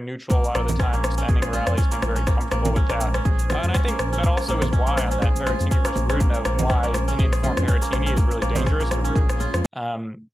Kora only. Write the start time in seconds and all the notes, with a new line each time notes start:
0.30 A#3
0.55 A#3
0.79 C#4
0.93 A#3
1.18 C#4
1.29 G#4
1.53 F4
1.78 C#4
1.91 A#3
2.16 C#4
2.27 A#3
2.52 A#3
2.76 C#4
2.90 A#3
3.14 C#4
3.25 G#4
3.50 F4
3.74 C#4
3.88 A#3
4.13 C#4
4.23 A#3
4.48 A#3
4.73 C#4
4.86 A#3
5.11 C#4
5.22 G#4
5.47 F4
5.71 C#4
5.85 A#3
6.10 C#4
6.21 A#3
6.45 A#3
6.70 C#4
6.83 A#3
7.08 C#4
7.19 G#4
7.43 F4
7.68 C#4
7.82 A#3
8.06 C#4
8.17 A#3
8.42 A#3
8.66 C#4
8.80 A#3
9.04 C#4
9.15 G#4
9.40 F4